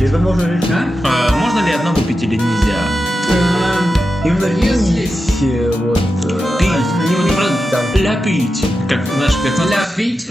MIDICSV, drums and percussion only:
0, 0, Header, 1, 2, 480
1, 0, Start_track
1, 0, Key_signature, 1, "major"
1, 0, Tempo, 665927
1, 1891, Time_signature, 4, 2, 24, 8
1, 7095, End_track
2, 0, Start_track
2, 0, Title_t, "Drums"
2, 281, Note_on_c, 9, 42, 68
2, 353, Note_off_c, 9, 42, 0
2, 444, Note_on_c, 9, 42, 91
2, 453, Note_on_c, 9, 38, 109
2, 516, Note_off_c, 9, 42, 0
2, 525, Note_off_c, 9, 38, 0
2, 756, Note_on_c, 9, 42, 64
2, 828, Note_off_c, 9, 42, 0
2, 924, Note_on_c, 9, 42, 76
2, 928, Note_on_c, 9, 36, 104
2, 996, Note_off_c, 9, 42, 0
2, 1000, Note_off_c, 9, 36, 0
2, 1243, Note_on_c, 9, 42, 61
2, 1315, Note_off_c, 9, 42, 0
2, 1407, Note_on_c, 9, 42, 74
2, 1416, Note_on_c, 9, 38, 96
2, 1479, Note_off_c, 9, 42, 0
2, 1488, Note_off_c, 9, 38, 0
2, 1723, Note_on_c, 9, 42, 54
2, 1795, Note_off_c, 9, 42, 0
2, 1889, Note_on_c, 9, 42, 74
2, 1890, Note_on_c, 9, 36, 110
2, 1961, Note_off_c, 9, 42, 0
2, 1962, Note_off_c, 9, 36, 0
2, 2204, Note_on_c, 9, 42, 55
2, 2276, Note_off_c, 9, 42, 0
2, 2370, Note_on_c, 9, 42, 77
2, 2378, Note_on_c, 9, 38, 110
2, 2442, Note_off_c, 9, 42, 0
2, 2450, Note_off_c, 9, 38, 0
2, 2686, Note_on_c, 9, 42, 57
2, 2758, Note_off_c, 9, 42, 0
2, 2847, Note_on_c, 9, 42, 73
2, 2850, Note_on_c, 9, 36, 103
2, 2919, Note_off_c, 9, 42, 0
2, 2922, Note_off_c, 9, 36, 0
2, 3170, Note_on_c, 9, 42, 61
2, 3242, Note_off_c, 9, 42, 0
2, 3328, Note_on_c, 9, 42, 77
2, 3329, Note_on_c, 9, 36, 79
2, 3337, Note_on_c, 9, 38, 99
2, 3400, Note_off_c, 9, 42, 0
2, 3401, Note_off_c, 9, 36, 0
2, 3409, Note_off_c, 9, 38, 0
2, 3642, Note_on_c, 9, 42, 64
2, 3714, Note_off_c, 9, 42, 0
2, 3810, Note_on_c, 9, 36, 96
2, 3811, Note_on_c, 9, 42, 71
2, 3882, Note_off_c, 9, 36, 0
2, 3883, Note_off_c, 9, 42, 0
2, 4123, Note_on_c, 9, 42, 59
2, 4196, Note_off_c, 9, 42, 0
2, 4288, Note_on_c, 9, 42, 85
2, 4297, Note_on_c, 9, 38, 98
2, 4360, Note_off_c, 9, 42, 0
2, 4369, Note_off_c, 9, 38, 0
2, 4604, Note_on_c, 9, 42, 57
2, 4676, Note_off_c, 9, 42, 0
2, 4771, Note_on_c, 9, 42, 89
2, 4772, Note_on_c, 9, 36, 94
2, 4843, Note_off_c, 9, 42, 0
2, 4844, Note_off_c, 9, 36, 0
2, 5088, Note_on_c, 9, 42, 65
2, 5160, Note_off_c, 9, 42, 0
2, 5254, Note_on_c, 9, 42, 78
2, 5262, Note_on_c, 9, 38, 100
2, 5326, Note_off_c, 9, 42, 0
2, 5334, Note_off_c, 9, 38, 0
2, 5571, Note_on_c, 9, 42, 66
2, 5643, Note_off_c, 9, 42, 0
2, 5735, Note_on_c, 9, 36, 97
2, 5741, Note_on_c, 9, 42, 79
2, 5807, Note_off_c, 9, 36, 0
2, 5813, Note_off_c, 9, 42, 0
2, 6051, Note_on_c, 9, 42, 54
2, 6124, Note_off_c, 9, 42, 0
2, 6214, Note_on_c, 9, 42, 82
2, 6222, Note_on_c, 9, 38, 103
2, 6286, Note_off_c, 9, 42, 0
2, 6294, Note_off_c, 9, 38, 0
2, 6526, Note_on_c, 9, 42, 60
2, 6598, Note_off_c, 9, 42, 0
2, 6692, Note_on_c, 9, 36, 96
2, 6692, Note_on_c, 9, 42, 71
2, 6764, Note_off_c, 9, 36, 0
2, 6764, Note_off_c, 9, 42, 0
2, 7007, Note_on_c, 9, 42, 64
2, 7079, Note_off_c, 9, 42, 0
2, 7095, End_track
0, 0, End_of_file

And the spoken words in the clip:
пить. это можно решить. А? А, можно ли одному пить или нельзя? Эм, Именно Если- пить, э, вот, э, Пить. а не выпить например, там. Ляпить. Как, знаешь, как на- Ляпить?